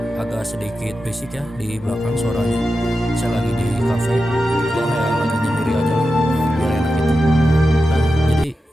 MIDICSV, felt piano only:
0, 0, Header, 1, 2, 480
1, 0, Start_track
1, 0, Key_signature, -2, "major"
1, 0, Tempo, 1020408
1, 871, Tempo, 978793
1, 872, Time_signature, 4, 2, 24, 8
1, 1831, Tempo, 927357
1, 2791, Tempo, 898204
1, 4273, End_track
2, 0, Start_track
2, 0, Title_t, "Felt piano"
2, 0, Program_c, 0, 0
2, 0, Control_c, 0, 64, 127
2, 0, Note_on_c, 0, 34, 51
2, 0, Note_on_c, 0, 46, 44
2, 0, Note_on_c, 0, 58, 39
2, 0, Note_on_c, 0, 62, 36
2, 0, Note_on_c, 0, 67, 45
2, 0, Note_on_c, 0, 79, 62
2, 199, Note_off_c, 0, 46, 0
2, 376, Note_off_c, 0, 79, 0
2, 852, Note_off_c, 0, 34, 0
2, 852, Note_off_c, 0, 58, 0
2, 853, Note_off_c, 0, 62, 0
2, 854, Note_off_c, 0, 67, 0
2, 876, Note_on_c, 0, 34, 64
2, 880, Control_c, 0, 64, 0
2, 955, Control_c, 0, 64, 127
2, 995, Note_on_c, 0, 41, 52
2, 1110, Note_on_c, 0, 58, 61
2, 1180, Note_off_c, 0, 41, 0
2, 1231, Note_on_c, 0, 62, 53
2, 1296, Note_off_c, 0, 58, 0
2, 1349, Note_on_c, 0, 65, 67
2, 1417, Note_off_c, 0, 62, 0
2, 1465, Note_on_c, 0, 62, 57
2, 1539, Note_off_c, 0, 65, 0
2, 1585, Note_on_c, 0, 58, 53
2, 1662, Note_off_c, 0, 62, 0
2, 1705, Note_on_c, 0, 41, 59
2, 1783, Note_off_c, 0, 58, 0
2, 1814, Note_off_c, 0, 34, 0
2, 1826, Note_on_c, 0, 34, 57
2, 1904, Note_off_c, 0, 41, 0
2, 1957, Note_on_c, 0, 58, 56
2, 2078, Note_on_c, 0, 41, 58
2, 2149, Note_off_c, 0, 58, 0
2, 2199, Note_on_c, 0, 62, 53
2, 2269, Note_off_c, 0, 41, 0
2, 2318, Note_on_c, 0, 65, 67
2, 2388, Note_off_c, 0, 62, 0
2, 2437, Note_on_c, 0, 62, 57
2, 2507, Note_off_c, 0, 65, 0
2, 2553, Note_on_c, 0, 58, 63
2, 2626, Note_off_c, 0, 62, 0
2, 2671, Note_on_c, 0, 41, 50
2, 2744, Note_off_c, 0, 58, 0
2, 2768, Note_off_c, 0, 34, 0
2, 2785, Note_on_c, 0, 39, 77
2, 2791, Note_off_c, 0, 41, 0
2, 2801, Control_c, 0, 64, 0
2, 2896, Control_c, 0, 64, 127
2, 2916, Note_on_c, 0, 46, 53
2, 3039, Note_on_c, 0, 58, 53
2, 3108, Note_off_c, 0, 46, 0
2, 3159, Note_on_c, 0, 63, 59
2, 3230, Note_off_c, 0, 58, 0
2, 3281, Note_on_c, 0, 65, 63
2, 3348, Note_off_c, 0, 63, 0
2, 3398, Note_on_c, 0, 63, 55
2, 3469, Note_off_c, 0, 65, 0
2, 3522, Note_on_c, 0, 58, 59
2, 3588, Note_off_c, 0, 63, 0
2, 3641, Note_on_c, 0, 46, 60
2, 3710, Note_off_c, 0, 58, 0
2, 3730, Note_off_c, 0, 39, 0
2, 3755, Note_on_c, 0, 39, 57
2, 3830, Note_off_c, 0, 46, 0
2, 3879, Note_on_c, 0, 58, 57
2, 4006, Note_on_c, 0, 46, 60
2, 4068, Note_off_c, 0, 58, 0
2, 4121, Note_on_c, 0, 63, 61
2, 4190, Note_off_c, 0, 46, 0
2, 4242, Note_on_c, 0, 65, 73
2, 4273, Note_off_c, 0, 39, 0
2, 4273, Note_off_c, 0, 63, 0
2, 4273, Note_off_c, 0, 65, 0
2, 4273, End_track
0, 0, End_of_file